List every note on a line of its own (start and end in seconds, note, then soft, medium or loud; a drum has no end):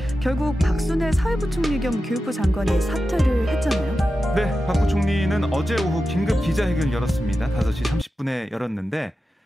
0.00 0.58 A#1 loud
0.00 0.56 A#2 medium
0.00 0.58 A#2 medium
0.00 0.58 C3 medium
0.00 0.57 A3 medium
0.00 0.58 A3 medium
0.00 0.57 D4 medium
0.00 0.61 D4 medium
0.00 0.58 C5 medium
0.09 closed hi-hat medium
0.59 1.11 E1 loud
0.59 2.63 E3 medium
0.59 2.66 E3 medium
0.59 2.66 G#3 medium
0.59 2.64 D#4 medium
0.59 2.66 D#4 medium
0.59 2.66 F#4 loud
0.59 2.64 F#4 medium
0.59 2.65 G#4 medium
0.59 kick loud
0.59 closed hi-hat medium
0.89 closed hi-hat soft
1.13 1.89 E1 loud
1.13 kick loud
1.40 closed hi-hat soft
1.64 snare loud
1.64 closed hi-hat medium
1.92 closed hi-hat medium
2.16 closed hi-hat medium
2.44 3.16 G#1 loud
2.44 kick loud
2.44 closed hi-hat medium
2.66 4.72 C3 medium
2.66 4.70 G#3 medium
2.66 4.72 G#3 medium
2.66 4.73 A#3 medium
2.66 2.95 D#4 medium
2.66 4.72 G4 medium
2.66 4.71 G4 medium
2.66 2.94 G#4 medium
2.66 3.70 A#4 medium
2.66 3.70 C5 medium
2.66 kick loud
2.66 closed hi-hat medium
2.96 3.19 F4 medium
2.96 3.18 A#4 medium
2.96 closed hi-hat medium
3.19 3.96 C2 loud
3.19 3.46 G4 medium
3.19 3.46 C5 medium
3.19 kick loud
3.19 closed hi-hat medium
3.47 4.71 A#4 medium
3.47 4.71 D#5 medium
3.71 3.98 A#4 medium
3.71 3.98 D#5 medium
3.71 snare loud
3.71 closed hi-hat medium
3.99 4.52 G#1 loud
3.99 4.22 D5 medium
3.99 4.22 G5 medium
3.99 kick medium
3.99 closed hi-hat soft
4.23 4.50 C5 medium
4.23 4.50 F5 medium
4.23 closed hi-hat medium
4.51 4.73 A#1 medium
4.51 5.01 A#4 medium
4.51 5.00 D#5 medium
4.74 6.26 D#2 loud
4.74 6.30 D#3 medium
4.74 6.28 D#3 medium
4.74 6.28 G3 medium
4.74 8.02 D4 medium
4.74 6.30 D4 medium
4.74 6.28 F4 medium
4.74 6.30 G4 medium
4.74 6.30 F5 medium
4.74 kick loud
4.74 closed hi-hat medium
5.02 closed hi-hat medium
5.54 closed hi-hat soft
5.78 snare loud
5.78 closed hi-hat medium
6.06 closed hi-hat medium
6.28 7.06 A#1 loud
6.28 8.02 A#2 medium
6.28 8.02 C3 medium
6.28 8.02 A3 medium
6.28 6.37 C4 medium
6.28 8.02 C5 medium
6.28 kick loud
6.28 closed hi-hat medium
6.37 8.02 D4 medium
6.58 closed hi-hat medium
6.81 closed hi-hat medium
7.09 7.59 A#1 loud
7.09 kick medium
7.09 closed hi-hat medium
7.33 closed hi-hat medium
7.61 8.02 A#1 loud
7.61 kick medium
7.85 snare loud
7.85 closed hi-hat medium